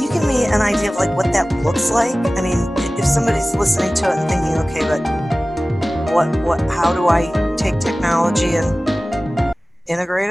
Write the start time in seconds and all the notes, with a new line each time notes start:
Already playing: G#3 A#3 C4 D#4 G#4 A#4
0.11 G#2
0.22 D#4 G#4 C5, kick, closed hi-hat
0.36 G#1
0.48 G#1 D#4 G#4 C5, kick, closed hi-hat, mid tom
0.72 G#1 D#4 G#4 C5 D#5, snare, closed hi-hat
0.98 G#1 D#4 G#4 C5 F5, closed hi-hat
1.12 mid tom
1.23 A#1 F3 C#4 F4 A#4 F5, kick, closed hi-hat
1.50 A#1 C#4 F4 A#4, kick, closed hi-hat
1.63 mid tom
1.67 C#5
1.74 C#4 F4 A#4 C5, snare, closed hi-hat
1.88 A#1
2.01 C#4 F4 A#4, closed hi-hat
2.14 A#2
2.25 C#4 F4 A#4 C#5, kick, closed hi-hat
2.39 A#1
2.52 A#1 C#4 F4 A#4, kick, closed hi-hat, mid tom
2.76 A#1 C#4 F4 A#4 C#5, snare, closed hi-hat
3.01 C#2 C#4 F4 A#4 F5, kick, closed hi-hat
3.16 mid tom
3.27 D#2 D#3 D#4 F4 G4 A#4 F5, kick, closed hi-hat
3.54 D#2 D#4 G4 A#4, kick, closed hi-hat
3.66 mid tom
3.78 D#4 G4 A#4 D#5, snare, closed hi-hat
3.92 D#2
4.03 D#4 G4 A#4 G5, closed hi-hat
4.17 D#3
4.29 D#4 G4 A#4 G5, kick, closed hi-hat
4.43 D#2
4.55 D#2 D#4 G4 A#4, kick, closed hi-hat, mid tom
4.79 D#2 D#4 G4 A#4 D#5, snare, closed hi-hat
5.05 C#2 D#4 G4 A#4 G5, closed hi-hat
5.19 mid tom
5.30 D#2 D#4 G4 A#4 F5, kick, closed hi-hat
5.57 D#2 D#4 G4 A#4, closed hi-hat
5.70 mid tom
5.81 D#4 G4 C#5 F5, snare, closed hi-hat
5.95 D#2
6.07 D#4 G4 A#4 D#5, closed hi-hat
6.21 D#3
6.33 D#4 G4 C5, kick, closed hi-hat
6.46 D#2
6.59 D#2 D#4 G4 C#5, kick, closed hi-hat, mid tom
6.83 D#2 D#4 G4 A#4 C#5, snare, closed hi-hat
7.08 G1 D#4 G4 A#4 D#5, kick, closed hi-hat
7.33 G#1 G#3 C4 D#4 G#4 C5 D#5, kick, closed hi-hat
7.60 G#1 D#4 G#4 C5, kick, closed hi-hat
7.73 mid tom
7.84 D#4 G#4 A#4 C5, snare, closed hi-hat
7.99 G#1
8.11 D#4 G#4 C5, closed hi-hat
8.24 G#2
8.35 D#4 G#4 C5, kick, closed hi-hat
8.49 G#1
8.62 G#1 D#4 G#4 C5, kick, closed hi-hat, mid tom
8.86 G#1 D#4 G#4 C5 D#5, snare, closed hi-hat
9.12 G#1 D#4 G#4 C5 F5, closed hi-hat
9.26 mid tom
9.37 A#1 F3 C#4 F4 A#4 F5, kick, closed hi-hat